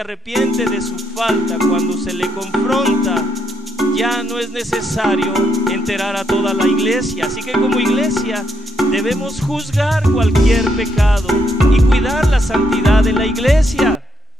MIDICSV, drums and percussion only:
0, 0, Header, 1, 2, 480
1, 0, Start_track
1, 0, Key_signature, 2, "major"
1, 0, Tempo, 625000
1, 273, Time_signature, 4, 2, 24, 8
1, 10714, End_track
2, 0, Start_track
2, 0, Title_t, "Drums"
2, 273, Note_on_c, 9, 82, 69
2, 350, Note_off_c, 9, 82, 0
2, 411, Note_on_c, 9, 82, 51
2, 488, Note_off_c, 9, 82, 0
2, 512, Note_on_c, 9, 37, 86
2, 513, Note_on_c, 9, 82, 49
2, 589, Note_off_c, 9, 37, 0
2, 590, Note_off_c, 9, 82, 0
2, 658, Note_on_c, 9, 82, 49
2, 735, Note_off_c, 9, 82, 0
2, 756, Note_on_c, 9, 82, 69
2, 833, Note_off_c, 9, 82, 0
2, 896, Note_on_c, 9, 82, 57
2, 973, Note_off_c, 9, 82, 0
2, 987, Note_on_c, 9, 82, 63
2, 991, Note_on_c, 9, 37, 96
2, 1064, Note_off_c, 9, 82, 0
2, 1068, Note_off_c, 9, 37, 0
2, 1135, Note_on_c, 9, 82, 52
2, 1211, Note_off_c, 9, 82, 0
2, 1238, Note_on_c, 9, 82, 63
2, 1315, Note_off_c, 9, 82, 0
2, 1373, Note_on_c, 9, 82, 52
2, 1450, Note_off_c, 9, 82, 0
2, 1470, Note_on_c, 9, 82, 42
2, 1546, Note_off_c, 9, 82, 0
2, 1607, Note_on_c, 9, 82, 50
2, 1684, Note_off_c, 9, 82, 0
2, 1711, Note_on_c, 9, 37, 91
2, 1713, Note_on_c, 9, 82, 68
2, 1788, Note_off_c, 9, 37, 0
2, 1790, Note_off_c, 9, 82, 0
2, 1854, Note_on_c, 9, 82, 57
2, 1931, Note_off_c, 9, 82, 0
2, 1953, Note_on_c, 9, 37, 91
2, 2030, Note_off_c, 9, 37, 0
2, 2091, Note_on_c, 9, 82, 44
2, 2092, Note_on_c, 9, 37, 93
2, 2168, Note_off_c, 9, 82, 0
2, 2169, Note_off_c, 9, 37, 0
2, 2193, Note_on_c, 9, 82, 71
2, 2270, Note_off_c, 9, 82, 0
2, 2330, Note_on_c, 9, 82, 51
2, 2407, Note_off_c, 9, 82, 0
2, 2431, Note_on_c, 9, 37, 84
2, 2433, Note_on_c, 9, 82, 46
2, 2508, Note_off_c, 9, 37, 0
2, 2510, Note_off_c, 9, 82, 0
2, 2578, Note_on_c, 9, 82, 50
2, 2655, Note_off_c, 9, 82, 0
2, 2676, Note_on_c, 9, 82, 72
2, 2753, Note_off_c, 9, 82, 0
2, 2816, Note_on_c, 9, 82, 59
2, 2893, Note_off_c, 9, 82, 0
2, 2909, Note_on_c, 9, 82, 65
2, 2986, Note_off_c, 9, 82, 0
2, 3055, Note_on_c, 9, 82, 51
2, 3132, Note_off_c, 9, 82, 0
2, 3159, Note_on_c, 9, 82, 62
2, 3236, Note_off_c, 9, 82, 0
2, 3295, Note_on_c, 9, 82, 50
2, 3371, Note_off_c, 9, 82, 0
2, 3391, Note_on_c, 9, 82, 42
2, 3468, Note_off_c, 9, 82, 0
2, 3528, Note_on_c, 9, 82, 53
2, 3604, Note_off_c, 9, 82, 0
2, 3631, Note_on_c, 9, 37, 96
2, 3634, Note_on_c, 9, 82, 69
2, 3708, Note_off_c, 9, 37, 0
2, 3711, Note_off_c, 9, 82, 0
2, 3774, Note_on_c, 9, 82, 60
2, 3851, Note_off_c, 9, 82, 0
2, 3873, Note_on_c, 9, 37, 89
2, 3950, Note_off_c, 9, 37, 0
2, 4011, Note_on_c, 9, 82, 43
2, 4012, Note_on_c, 9, 37, 99
2, 4088, Note_off_c, 9, 82, 0
2, 4089, Note_off_c, 9, 37, 0
2, 4113, Note_on_c, 9, 82, 72
2, 4189, Note_off_c, 9, 82, 0
2, 4252, Note_on_c, 9, 82, 47
2, 4328, Note_off_c, 9, 82, 0
2, 4353, Note_on_c, 9, 37, 85
2, 4354, Note_on_c, 9, 82, 48
2, 4429, Note_off_c, 9, 37, 0
2, 4431, Note_off_c, 9, 82, 0
2, 4498, Note_on_c, 9, 82, 51
2, 4575, Note_off_c, 9, 82, 0
2, 4597, Note_on_c, 9, 82, 69
2, 4674, Note_off_c, 9, 82, 0
2, 4737, Note_on_c, 9, 82, 57
2, 4814, Note_off_c, 9, 82, 0
2, 4829, Note_on_c, 9, 82, 66
2, 4833, Note_on_c, 9, 37, 100
2, 4906, Note_off_c, 9, 82, 0
2, 4910, Note_off_c, 9, 37, 0
2, 4975, Note_on_c, 9, 82, 52
2, 5052, Note_off_c, 9, 82, 0
2, 5079, Note_on_c, 9, 82, 65
2, 5156, Note_off_c, 9, 82, 0
2, 5214, Note_on_c, 9, 82, 50
2, 5291, Note_off_c, 9, 82, 0
2, 5309, Note_on_c, 9, 82, 42
2, 5386, Note_off_c, 9, 82, 0
2, 5447, Note_on_c, 9, 82, 51
2, 5524, Note_off_c, 9, 82, 0
2, 5551, Note_on_c, 9, 37, 95
2, 5553, Note_on_c, 9, 82, 70
2, 5627, Note_off_c, 9, 37, 0
2, 5630, Note_off_c, 9, 82, 0
2, 5694, Note_on_c, 9, 82, 59
2, 5770, Note_off_c, 9, 82, 0
2, 5792, Note_on_c, 9, 37, 90
2, 5869, Note_off_c, 9, 37, 0
2, 5930, Note_on_c, 9, 82, 44
2, 5931, Note_on_c, 9, 37, 94
2, 6007, Note_off_c, 9, 82, 0
2, 6008, Note_off_c, 9, 37, 0
2, 6032, Note_on_c, 9, 82, 70
2, 6109, Note_off_c, 9, 82, 0
2, 6171, Note_on_c, 9, 82, 47
2, 6248, Note_off_c, 9, 82, 0
2, 6272, Note_on_c, 9, 37, 80
2, 6274, Note_on_c, 9, 82, 49
2, 6349, Note_off_c, 9, 37, 0
2, 6350, Note_off_c, 9, 82, 0
2, 6418, Note_on_c, 9, 82, 50
2, 6495, Note_off_c, 9, 82, 0
2, 6516, Note_on_c, 9, 82, 68
2, 6593, Note_off_c, 9, 82, 0
2, 6655, Note_on_c, 9, 82, 58
2, 6732, Note_off_c, 9, 82, 0
2, 6748, Note_on_c, 9, 82, 66
2, 6752, Note_on_c, 9, 37, 94
2, 6825, Note_off_c, 9, 82, 0
2, 6829, Note_off_c, 9, 37, 0
2, 6896, Note_on_c, 9, 82, 54
2, 6972, Note_off_c, 9, 82, 0
2, 6993, Note_on_c, 9, 48, 54
2, 6999, Note_on_c, 9, 82, 64
2, 7070, Note_off_c, 9, 48, 0
2, 7076, Note_off_c, 9, 82, 0
2, 7134, Note_on_c, 9, 82, 50
2, 7211, Note_off_c, 9, 82, 0
2, 7230, Note_on_c, 9, 82, 43
2, 7234, Note_on_c, 9, 47, 65
2, 7307, Note_off_c, 9, 82, 0
2, 7311, Note_off_c, 9, 47, 0
2, 7367, Note_on_c, 9, 82, 53
2, 7444, Note_off_c, 9, 82, 0
2, 7474, Note_on_c, 9, 45, 74
2, 7475, Note_on_c, 9, 82, 70
2, 7551, Note_off_c, 9, 45, 0
2, 7552, Note_off_c, 9, 82, 0
2, 7613, Note_on_c, 9, 45, 71
2, 7615, Note_on_c, 9, 82, 59
2, 7689, Note_off_c, 9, 45, 0
2, 7692, Note_off_c, 9, 82, 0
2, 7713, Note_on_c, 9, 43, 91
2, 7717, Note_on_c, 9, 82, 52
2, 7790, Note_off_c, 9, 43, 0
2, 7794, Note_off_c, 9, 82, 0
2, 7851, Note_on_c, 9, 82, 42
2, 7852, Note_on_c, 9, 43, 78
2, 7928, Note_off_c, 9, 82, 0
2, 7929, Note_off_c, 9, 43, 0
2, 7953, Note_on_c, 9, 36, 104
2, 7953, Note_on_c, 9, 49, 87
2, 7953, Note_on_c, 9, 82, 74
2, 8030, Note_off_c, 9, 36, 0
2, 8030, Note_off_c, 9, 49, 0
2, 8030, Note_off_c, 9, 82, 0
2, 8091, Note_on_c, 9, 82, 50
2, 8168, Note_off_c, 9, 82, 0
2, 8192, Note_on_c, 9, 37, 81
2, 8269, Note_off_c, 9, 37, 0
2, 8339, Note_on_c, 9, 82, 54
2, 8416, Note_off_c, 9, 82, 0
2, 8431, Note_on_c, 9, 36, 82
2, 8437, Note_on_c, 9, 82, 69
2, 8508, Note_off_c, 9, 36, 0
2, 8514, Note_off_c, 9, 82, 0
2, 8577, Note_on_c, 9, 82, 59
2, 8654, Note_off_c, 9, 82, 0
2, 8668, Note_on_c, 9, 82, 65
2, 8672, Note_on_c, 9, 37, 97
2, 8745, Note_off_c, 9, 82, 0
2, 8749, Note_off_c, 9, 37, 0
2, 8816, Note_on_c, 9, 82, 52
2, 8893, Note_off_c, 9, 82, 0
2, 8912, Note_on_c, 9, 36, 112
2, 8921, Note_on_c, 9, 82, 63
2, 8989, Note_off_c, 9, 36, 0
2, 8997, Note_off_c, 9, 82, 0
2, 9052, Note_on_c, 9, 36, 92
2, 9055, Note_on_c, 9, 82, 52
2, 9129, Note_off_c, 9, 36, 0
2, 9132, Note_off_c, 9, 82, 0
2, 9154, Note_on_c, 9, 37, 101
2, 9231, Note_off_c, 9, 37, 0
2, 9287, Note_on_c, 9, 82, 55
2, 9364, Note_off_c, 9, 82, 0
2, 9392, Note_on_c, 9, 37, 92
2, 9394, Note_on_c, 9, 36, 90
2, 9394, Note_on_c, 9, 82, 71
2, 9468, Note_off_c, 9, 37, 0
2, 9471, Note_off_c, 9, 36, 0
2, 9471, Note_off_c, 9, 82, 0
2, 9535, Note_on_c, 9, 82, 60
2, 9612, Note_off_c, 9, 82, 0
2, 9633, Note_on_c, 9, 37, 95
2, 9710, Note_off_c, 9, 37, 0
2, 9772, Note_on_c, 9, 37, 95
2, 9772, Note_on_c, 9, 82, 45
2, 9848, Note_off_c, 9, 82, 0
2, 9849, Note_off_c, 9, 37, 0
2, 9873, Note_on_c, 9, 36, 105
2, 9873, Note_on_c, 9, 82, 70
2, 9950, Note_off_c, 9, 36, 0
2, 9950, Note_off_c, 9, 82, 0
2, 10011, Note_on_c, 9, 82, 52
2, 10088, Note_off_c, 9, 82, 0
2, 10110, Note_on_c, 9, 37, 84
2, 10187, Note_off_c, 9, 37, 0
2, 10256, Note_on_c, 9, 82, 52
2, 10333, Note_off_c, 9, 82, 0
2, 10350, Note_on_c, 9, 36, 82
2, 10354, Note_on_c, 9, 82, 73
2, 10426, Note_off_c, 9, 36, 0
2, 10431, Note_off_c, 9, 82, 0
2, 10495, Note_on_c, 9, 82, 59
2, 10571, Note_off_c, 9, 82, 0
2, 10587, Note_on_c, 9, 82, 68
2, 10590, Note_on_c, 9, 37, 99
2, 10663, Note_off_c, 9, 82, 0
2, 10667, Note_off_c, 9, 37, 0
2, 10714, End_track
0, 0, End_of_file